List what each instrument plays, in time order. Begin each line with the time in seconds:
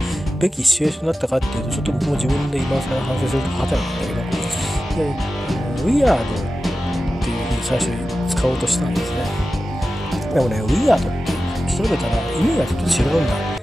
Already playing: fingered electric bass A#1, distorted electric guitar A#2 F3, steel-string acoustic guitar G3 B3
0.00 steel-string acoustic guitar D4 G4
0.11 fingered electric bass G1, distorted electric guitar G2 D3, steel-string acoustic guitar G3 B3 D4 G4, snare, closed hi-hat
0.26 fingered electric bass G1, distorted electric guitar G2 D3, kick, closed hi-hat
0.40 muted fingered electric bass stroke, muted distorted electric guitar stroke, muted overdriven electric guitar stroke
0.55 steel-string acoustic guitar G3 B3 D4 G4, closed hi-hat
0.84 steel-string acoustic guitar G2 D3 G3 B3 D4 G4, snare, closed hi-hat
1.13 steel-string acoustic guitar G3 B3 D4 G4, closed hi-hat
1.27 steel-string acoustic guitar G3 B3 D4 G4
1.41 fingered electric bass C2, steel-string acoustic guitar G2 D3 G3 B3 D4 G4, distorted electric guitar C3 G3, kick, closed hi-hat
1.56 fingered electric bass G1, distorted electric guitar G2 D3
1.70 fingered electric bass G1, distorted electric guitar G2 D3, steel-string acoustic guitar G3 B3 D4 G4, closed hi-hat
1.85 fingered electric bass G1, distorted electric guitar G2 D3
2.00 steel-string acoustic guitar G2 D3 G3 B3 D4 G4, snare, closed hi-hat
2.14 fingered electric bass G1, distorted electric guitar G2 D3, steel-string acoustic guitar G3 B3 D4 G4
2.27 fingered electric bass G1, distorted electric guitar G2 D3, steel-string acoustic guitar G3 B3 D4 G4, kick, closed hi-hat
2.43 steel-string acoustic guitar G3 B3 D4 G4, muted overdriven electric guitar stroke, muted distorted electric guitar stroke, muted fingered electric bass stroke, snare
2.58 fingered electric bass F1, distorted electric guitar F2 C3 F3, snare
2.74 snare
2.86 fingered electric bass G1, distorted electric guitar G2 D3 G3, steel-string acoustic guitar G3 B3 D4 G4
3.02 high tom
3.16 steel-string acoustic guitar G2 D3 G3 B3 D4 G4, mid tom
3.30 fingered electric bass C2, distorted electric guitar C3 G3
3.44 fingered electric bass F2, distorted electric guitar F3 C4 F4, steel-string acoustic guitar G3 B3 D4 G4, floor tom
3.59 steel-string acoustic guitar G3 B3 D4 G4, floor tom
3.74 fingered electric bass A#1, steel-string acoustic guitar A#2 D3 F3 A#3 D4 A#4, distorted electric guitar A#2 F3 A#3, overdriven electric guitar D3 D4 A#4, kick, crash
4.02 fingered electric bass A#1, distorted electric guitar A#2 F3, steel-string acoustic guitar F3 A#3 D4 A#4, closed hi-hat
4.31 fingered electric bass A1, distorted electric guitar A#2 F3 A#3, steel-string acoustic guitar A#2 D3 F3 A#3 D4 A#4, snare, closed hi-hat
4.61 fingered electric bass G1, distorted electric guitar G2 D3 G3, steel-string acoustic guitar G3 B3 D4, overdriven electric guitar B3 D4 G4, closed hi-hat
4.75 steel-string acoustic guitar G3 B3 D4 B4, kick
4.90 fingered electric bass G1, distorted electric guitar G2 D3, kick, closed hi-hat
5.04 steel-string acoustic guitar G3 B3 D4 B4
5.18 fingered electric bass G1, distorted electric guitar G2 D3 G3, steel-string acoustic guitar G3 B3 D4, kick, closed hi-hat
5.22 steel-string acoustic guitar B4
5.33 steel-string acoustic guitar G3 B3 D4 B4
5.47 fingered electric bass G1, steel-string acoustic guitar G2 D3 G3 B3 D4 B4, distorted electric guitar G2 D3, snare, closed hi-hat
5.76 fingered electric bass E1, distorted electric guitar G2 D3, steel-string acoustic guitar G3 B3 D4 B4, closed hi-hat
6.05 fingered electric bass F1, distorted electric guitar F2 C3 F3, steel-string acoustic guitar F3 C4 F4 A4, overdriven electric guitar A3 C4, kick, closed hi-hat
6.09 overdriven electric guitar F4
6.35 fingered electric bass F1, distorted electric guitar F2 C3, steel-string acoustic guitar F3 C4 F4 A4, closed hi-hat
6.63 fingered electric bass F1, distorted electric guitar F2 C3 F3, steel-string acoustic guitar F3 C4 F4 A4, snare, closed hi-hat
6.93 fingered electric bass A1, distorted electric guitar F2 C3, steel-string acoustic guitar F3 C4 F4 A4, closed hi-hat
7.07 steel-string acoustic guitar C4 F4 A4, kick
7.21 fingered electric bass A#1, distorted electric guitar A#2 F3 A#3, steel-string acoustic guitar A#2 D3 F3 A#3 D4 A#4, overdriven electric guitar D3 D4 F4, kick, closed hi-hat
7.36 steel-string acoustic guitar F3 A#3 D4 A#4
7.49 fingered electric bass A#1, distorted electric guitar A#2 F3 A#3, steel-string acoustic guitar F3 A#3 D4 A#4, kick, closed hi-hat
7.66 steel-string acoustic guitar F3 A#3 D4 A#4
7.79 fingered electric bass A#1, distorted electric guitar A#2 F3, steel-string acoustic guitar A#2 D3 F3 A#3 D4 A#4, snare, closed hi-hat
8.08 fingered electric bass A#1, distorted electric guitar A#2 F3, steel-string acoustic guitar F3 A#3 D4 A#4, closed hi-hat
8.37 fingered electric bass A#1, distorted electric guitar A#2 F3 A#3, steel-string acoustic guitar A#2 D3 F3 A#3 D4 A#4, overdriven electric guitar D3 D4 F4, kick, closed hi-hat
8.53 tambourine
8.66 fingered electric bass A#1, distorted electric guitar A#2 F3, steel-string acoustic guitar F3 A#3 D4 A#4, closed hi-hat, tambourine
8.82 tambourine
8.94 fingered electric bass A#1, steel-string acoustic guitar A#2 D3 F3 A#3 D4 A#4, distorted electric guitar A#2 F3 A#3, snare, closed hi-hat, tambourine
9.23 fingered electric bass G1, distorted electric guitar G2 D3 G3, steel-string acoustic guitar G3 B3 D4, overdriven electric guitar B3 D4 G4, closed hi-hat, tambourine
9.37 steel-string acoustic guitar G3 B3 D4 B4, kick
9.53 fingered electric bass G1, distorted electric guitar G2 D3, kick, closed hi-hat
9.66 steel-string acoustic guitar G3 B3 D4 B4, tambourine
9.80 fingered electric bass G1, distorted electric guitar G2 D3 G3, steel-string acoustic guitar G3 B3 D4 B4, kick, closed hi-hat, tambourine
9.96 steel-string acoustic guitar G3 B3 D4 B4, tambourine
10.10 fingered electric bass G1, steel-string acoustic guitar G2 D3 G3 B3 D4 B4, distorted electric guitar G2 D3, snare, closed hi-hat, tambourine
10.39 fingered electric bass G1, distorted electric guitar G2 D3, steel-string acoustic guitar G3 B3 D4 B4, snare, closed hi-hat, tambourine
10.55 tambourine
10.68 fingered electric bass F1, distorted electric guitar F2 C3 F3, steel-string acoustic guitar F3 C4 F4 A4, overdriven electric guitar A3 C4 F4, kick, closed hi-hat, tambourine
10.97 fingered electric bass F1, distorted electric guitar F2 C3, steel-string acoustic guitar F3 C4 F4 A4, closed hi-hat, tambourine
11.13 tambourine
11.25 fingered electric bass F1, distorted electric guitar F2 C3 F3, steel-string acoustic guitar F3 C4 F4 A4, snare, closed hi-hat, tambourine
11.54 fingered electric bass F1, distorted electric guitar F2 C3, steel-string acoustic guitar F3 C4 F4 A4, closed hi-hat, tambourine
11.67 steel-string acoustic guitar C4 F4 A4, kick
11.83 fingered electric bass A#1, steel-string acoustic guitar A#2 D3 F3 A#3 D4 A#4, distorted electric guitar A#2 F3 A#3, overdriven electric guitar D3 D4 F4, kick, closed hi-hat, tambourine
11.97 steel-string acoustic guitar F3 A#3 D4 A#4
12.11 fingered electric bass A#1, distorted electric guitar A#2 F3 A#3, steel-string acoustic guitar F3 A#3 D4 A#4, kick, closed hi-hat
12.27 steel-string acoustic guitar F3 A#3 D4 A#4, tambourine
12.40 fingered electric bass F1, distorted electric guitar F2 C3 F3, steel-string acoustic guitar F3 C4 F4 A4, overdriven electric guitar A3 C4 F4, high tom, tambourine
12.69 fingered electric bass F1, distorted electric guitar F2 C3, steel-string acoustic guitar F3 C4 F4 A4, tonewheel organ C4 D4, mid tom, tambourine
12.75 tonewheel organ E4 F4
12.80 tonewheel organ G4 A4
12.85 tonewheel organ B4 C5, snare, tambourine
12.91 tonewheel organ D5 E5
12.97 fingered electric bass G1, distorted electric guitar G2 D3 G3 B3 D4, steel-string acoustic guitar G2 D3 G3 B3 D4 B4, tonewheel organ D4 G4 B4 F5 G5, kick, ride
13.01 overdriven electric guitar B4
13.26 fingered electric bass G1, distorted electric guitar D3 G3 B3 D4, kick, ride, tambourine
13.41 steel-string acoustic guitar G3 B3 D4 B4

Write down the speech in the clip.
べきシチュエーションだったかっていうとちょっと僕も自分で今更反省するとハテナなんだけどであのウィアードっていうふうに最初に使おうとしたんですね。でもねウィアードって調べたら意味がちょっと違うんだ。